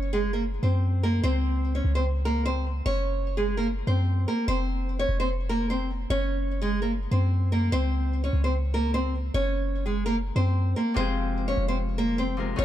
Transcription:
0.00 0.59 F#1 loud
0.00 0.10 C#4 medium
0.13 0.32 G#3 medium
0.13 0.32 G#4 medium
0.33 0.43 A#3 medium
0.33 0.42 A#4 medium
0.63 1.21 F#2 loud
0.63 1.01 C4 medium
0.63 1.01 C5 medium
1.03 1.23 A#3 medium
1.03 1.23 A#4 medium
1.24 1.82 C#2 loud
1.24 1.72 C4 loud
1.24 1.72 C5 loud
1.75 1.94 C#4 medium
1.75 1.94 C#5 medium
1.84 2.82 C#2 loud
1.95 2.05 C4 medium
1.95 2.04 C5 medium
2.25 2.45 A#3 medium
2.25 2.44 A#4 medium
2.46 2.65 C4 medium
2.46 2.65 C5 medium
2.86 3.83 F#1 loud
2.86 3.34 C#4 medium
2.86 3.34 C#5 loud
3.37 3.57 G#3 medium
3.37 3.56 G#4 medium
3.57 3.67 A#3 medium
3.57 3.66 A#4 medium
3.87 4.26 F#2 loud
3.87 4.26 C4 medium
3.87 4.25 C5 medium
4.28 4.47 A#3 medium
4.28 4.47 A#4 medium
4.48 5.06 F1 loud
4.48 4.97 C4 medium
4.48 4.96 C5 loud
4.99 5.19 C#4 medium
4.99 5.18 C#5 medium
5.09 6.06 F1 loud
5.20 5.29 C4 medium
5.20 5.29 C5 medium
5.49 5.69 A#3 medium
5.49 5.69 A#4 medium
5.70 5.89 C4 medium
5.70 5.89 C5 medium
6.10 7.07 F#1 loud
6.10 6.59 C#4 medium
6.10 6.58 C#5 loud
6.62 6.81 G#3 medium
6.62 6.81 G#4 medium
6.82 6.91 A#3 medium
6.82 6.91 A#4 medium
7.11 7.70 F#2 loud
7.11 7.50 C4 medium
7.11 7.50 C5 medium
7.52 7.72 A#3 medium
7.52 7.71 A#4 medium
7.72 8.31 C#2 loud
7.72 8.21 C4 loud
7.72 8.20 C5 loud
8.24 8.43 C#4 medium
8.24 8.43 C#5 medium
8.33 9.30 C#2 loud
8.44 8.53 C4 medium
8.44 8.53 C5 medium
8.74 8.93 A#3 medium
8.74 8.93 A#4 medium
8.94 9.14 C4 medium
8.94 9.13 C5 medium
9.34 10.32 F#1 loud
9.34 9.83 C#4 medium
9.34 9.83 C#5 loud
9.86 10.05 G#3 medium
9.86 10.05 G#4 medium
10.06 10.15 A#3 medium
10.06 10.15 A#4 medium
10.36 10.75 F#2 loud
10.36 10.74 C4 medium
10.36 10.74 C5 medium
10.76 10.96 A#3 medium
10.76 10.95 A#4 medium
10.94 11.55 F1 loud
10.94 12.36 C3 medium
10.94 12.36 F3 medium
10.94 12.37 G#3 medium
10.94 11.45 C4 medium
10.94 11.45 C5 loud
10.99 12.39 F4 medium
10.99 12.64 G#4 medium
11.48 11.67 C#4 medium
11.48 11.67 C#5 medium
11.57 12.55 F1 loud
11.68 11.78 C4 medium
11.68 11.77 C5 medium
11.98 12.18 A#3 medium
11.98 12.17 A#4 medium
12.18 12.38 C4 medium
12.18 12.37 C5 medium
12.37 12.64 C3 medium
12.37 12.64 F3 soft
12.37 12.64 G#3 soft
12.37 12.59 F4 soft
12.37 12.59 A#4 medium
12.56 12.64 F#1 loud
12.56 12.64 C#3 medium
12.56 12.64 F#3 medium
12.56 12.64 A#3 medium
12.56 12.64 C#4 medium
12.56 12.64 C#5 loud
12.60 12.64 F#4 medium

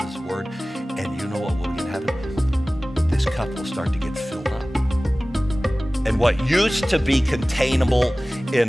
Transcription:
0.00 1.45 C3 medium
0.00 1.45 G3 medium
0.00 1.47 A#3 medium
0.00 0.14 C4 medium
0.00 1.50 F5 medium
0.00 low woodblock medium
0.00 shaker medium
0.15 0.28 C4 medium
0.15 shaker soft
0.29 0.44 A#4 medium
0.29 shaker soft
0.45 0.59 A#3 medium
0.59 0.73 D#4 medium
0.59 shaker medium
0.75 0.88 C4 medium
0.75 shaker soft
0.89 1.04 C4 medium
0.89 shaker soft
1.05 1.13 C4 medium
1.19 1.34 D#4 medium
1.19 shaker medium
1.34 1.47 C5 medium
1.34 shaker soft
1.48 8.61 C3 medium
1.48 8.61 G3 medium
1.48 1.62 C4 medium
1.48 6.23 C4 loud
1.48 kick loud
1.48 shaker soft
1.64 1.78 C4 loud
1.78 1.93 D#4 loud
1.78 shaker medium
1.94 2.07 G4 medium
1.94 shaker soft
2.08 2.22 A#4 loud
2.08 kick loud
2.08 cross-stick loud
2.08 low woodblock medium
2.08 shaker soft
2.23 2.36 G4 medium
2.23 udu medium
2.37 2.51 C2 loud
2.37 2.47 D#4 medium
2.37 shaker medium
2.53 2.66 C4 medium
2.53 udu medium
2.53 shaker soft
2.67 2.81 D#4 medium
2.67 kick medium
2.67 shaker soft
2.82 2.96 C4 loud
2.96 3.10 D#2 medium
2.96 3.11 D#4 loud
2.96 shaker medium
3.12 3.24 C2 loud
3.12 3.25 G4 medium
3.12 shaker soft
3.26 3.40 C5 loud
3.26 kick loud
3.26 cross-stick loud
3.26 shaker soft
3.42 3.55 G4 medium
3.56 3.65 D#4 medium
3.56 shaker medium
3.72 3.85 C4 medium
3.72 shaker soft
3.86 4.00 D#4 medium
3.86 kick loud
3.86 shaker soft
4.02 4.15 C4 loud
4.16 4.30 C5 medium
4.16 shaker medium
4.32 4.44 D#4 medium
4.32 shaker soft
4.46 4.60 G4 medium
4.46 kick loud
4.46 cross-stick loud
4.46 low woodblock medium
4.46 shaker soft
4.61 4.74 G4 medium
4.61 udu medium
4.75 4.88 C2 loud
4.75 4.89 C4 medium
4.75 low woodblock medium
4.75 shaker medium
4.91 5.03 C4 medium
4.91 udu medium
4.91 shaker soft
5.05 5.18 C2 medium
5.05 5.20 A#4 medium
5.05 kick loud
5.05 shaker soft
5.21 5.34 A#3 medium
5.35 5.60 G1 medium
5.35 5.49 D#4 loud
5.35 shaker medium
5.50 5.63 D#4 medium
5.50 shaker soft
5.64 6.80 G1 medium
5.64 5.79 G4 medium
5.64 kick loud
5.64 cross-stick loud
5.64 shaker soft
5.80 5.88 D#4 medium
5.94 6.08 C4 medium
5.94 shaker medium
6.09 6.22 C4 medium
6.09 udu medium
6.09 shaker soft
6.23 8.61 A#3 medium
6.23 6.38 C4 medium
6.23 kick loud
6.23 shaker soft
6.39 6.53 C4 loud
6.53 6.68 D#4 loud
6.53 shaker medium
6.69 6.82 G4 medium
6.69 shaker soft
6.83 6.97 A#4 loud
6.83 kick loud
6.83 cross-stick medium
6.83 low woodblock medium
6.83 shaker soft
6.98 7.11 G4 medium
6.98 udu medium
7.12 7.26 C2 loud
7.12 7.21 D#4 medium
7.12 shaker medium
7.28 7.41 C4 medium
7.28 udu loud
7.28 shaker soft
7.42 7.56 D#4 medium
7.42 kick loud
7.42 shaker soft
7.58 7.72 C4 loud
7.72 7.86 D#2 medium
7.72 7.87 D#4 loud
7.72 shaker medium
7.88 8.00 C2 loud
7.88 8.01 G4 medium
7.88 shaker soft
8.02 8.16 C5 loud
8.02 kick loud
8.02 cross-stick loud
8.02 shaker soft
8.17 8.30 G4 medium
8.31 8.40 D#4 medium
8.31 shaker medium
8.48 8.60 C4 medium
8.48 shaker soft

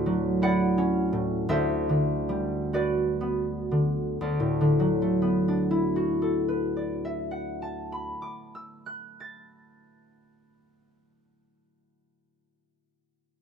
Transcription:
0.00 1.47 D2 medium
0.00 1.11 A2 soft
0.00 2.56 D4 soft
0.00 0.41 E4 soft
0.00 2.72 F#4 soft
0.00 3.24 A4 medium
0.00 0.42 D5 medium
0.00 1.20 E5 medium
0.06 3.96 F#3 soft
0.42 1.53 E4 soft
0.42 2.73 D5 medium
0.42 4.33 F#5 medium
0.78 1.52 C#4 soft
1.13 1.52 A2 soft
1.49 4.20 D2 soft
1.49 4.24 C5 soft
1.49 3.76 E5 medium
1.89 3.70 D3 soft
2.29 4.23 G3 soft
2.73 5.95 F#4 soft
2.73 6.47 B4 soft
2.73 4.20 D5 soft
3.21 5.21 B3 soft
3.71 4.24 D3 soft
4.21 8.11 D2 soft
4.21 6.75 D5 soft
4.40 8.30 A2 soft
4.61 8.51 D3 soft
4.80 8.49 F#3 soft
5.02 8.35 A3 soft
5.22 8.32 B3 soft
5.48 8.58 D4 soft
5.71 8.80 E4 soft
5.96 9.06 F#4 soft
6.22 9.32 A4 soft
6.48 9.58 B4 soft
6.76 9.86 D5 soft
7.05 10.15 E5 soft
7.31 10.41 F#5 soft
7.62 10.72 A5 soft
7.92 11.02 B5 soft
8.22 11.09 D6 soft
8.55 11.10 E6 soft
8.86 11.10 F#6 soft
9.20 11.10 A6 soft

